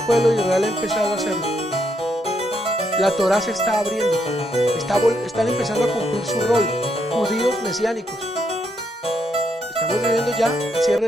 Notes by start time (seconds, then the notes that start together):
Already playing: A4
0.10 C3 D#4 G#4
0.37 C#3 F#4
0.51 G#4
0.62 D#3 F#4
0.77 D#4
0.89 G#3 E4
1.04 C#4
1.17 F#3 D#4
1.32 E4
1.42 D#3 G#4
1.58 F#4
1.71 C#3 E4
1.99 E3
2.25 F#3 G#4
2.39 B4
2.51 G#3 C#5
2.65 E5
2.79 F#3 D5
2.92 E5
3.05 E3 C#5
3.20 D5
3.32 F#3 E4 C#5
3.59 E5
3.73 D5
3.85 C#5
4.00 B4
4.12 E3 A#4
4.26 D3
4.39 C#3
4.52 B2 B4
4.67 A#2 C#5
4.80 C#3
4.93 B2 D4 D5
5.34 A2
5.48 B2 C#5
5.62 C#3
5.75 D3 B4
5.88 E3
6.00 D3
6.14 C#3
6.28 B2 D5
6.39 A2 F#5
6.54 A#2 E4 E5
6.68 B2
6.82 C#3 C#5
6.96 D3
7.11 E3
7.24 G3 A#4
7.39 F#3 B4
7.51 G4
7.65 A#4
8.07 G4
8.21 F#4
8.36 E4
8.49 F#4
8.64 G4
8.78 A#4
9.03 E3 C#5
9.34 E5
9.61 F#5
9.75 E5
9.89 B2 D4 D5
10.04 E5
10.17 C#3 F#5
10.32 E5
10.45 D3 D5
10.60 C#5
10.74 E3 B4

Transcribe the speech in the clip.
pueblo de Israel ha empezado a hacerlo. La Torah se está abriendo. Están empezando a cumplir su rol. Judíos mesiánicos. Estamos viviendo ya el cierre